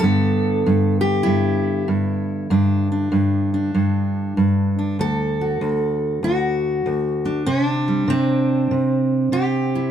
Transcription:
0.00 G2 D3 B3 A4
0.66 G2
1.01 G4
1.23 G2 E4
1.88 G2
2.50 G2 D4
2.92 D4
3.12 G2
3.54 D4
3.74 G2
4.37 G2
4.79 D4
4.99 D2 A4
5.41 F#4
5.61 D2
6.23 D2 F#4
6.86 D2
7.25 D4
7.46 C3 C#4
7.66 D4
7.88 G3
8.08 C3 C4
8.71 C3
9.32 C3 G4
9.75 E4

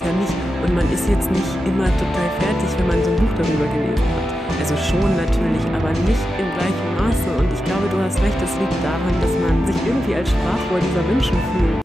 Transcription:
Already playing: C3 E3 G3 C4 E4 G4 C5
0.03 snare
0.28 C2, snare, open hi-hat
0.53 C3 G3 C4 E4
0.68 A1, kick
0.81 A4, kick, open hi-hat
1.07 E2 G4, kick
1.32 C3 G3 C4 E4, snare, open hi-hat
1.47 C2
1.85 D2 D3 F3 A3 D4 F4, kick, open hi-hat
1.89 A4
2.15 D5, snare
2.39 D2 B4, snare, open hi-hat
2.63 D3 A3 D4 F4
2.78 C2, kick
2.91 A4, kick, open hi-hat
3.18 G2 G4, kick
3.43 D3 A3 D4 F4 A4, snare, open hi-hat
3.57 B1
3.96 E2 E3 G3 B3 E4 B4, kick, open hi-hat
4.01 G4
4.49 E2 D5, snare, open hi-hat
4.73 E3 G3 B3 E4
4.77 E5
4.89 D2, kick, snare
5.02 kick, open hi-hat
5.28 A2, kick
5.53 A1 E3 G3 B3 E4, high tom
5.67 mid tom
5.80 G1, mid tom
5.94 snare
6.06 G2 D3 G3 B3 D4 B4, kick, open hi-hat
6.10 G4
6.32 D5
6.57 G2 D5, snare, open hi-hat
6.85 G2 D3 G3 B3 D4
6.98 E2, kick
7.11 E5, kick, open hi-hat
7.38 B2, kick
7.63 G2 D3 G3 B3 D4 D5, snare, open hi-hat
7.79 G2
8.15 C2 C3 E3 G3 C4 E4 C5, kick, open hi-hat
8.20 G4
8.45 snare
8.71 C2, snare, open hi-hat
8.95 C3 G3 C4 E4
9.09 A1, kick, snare
9.21 A4, kick, open hi-hat
9.48 E2 G4, kick
9.73 C3 G3 C4 E4, snare, open hi-hat
9.88 C2
10.26 D2 D3 F3 A3 D4, kick, open hi-hat
10.31 A4
10.55 D5, snare
10.80 D2 B4, snare, open hi-hat
11.06 D3 F3 A3 D4
11.20 C2, kick, snare
11.33 A4, kick, open hi-hat
11.59 G2 G4, kick

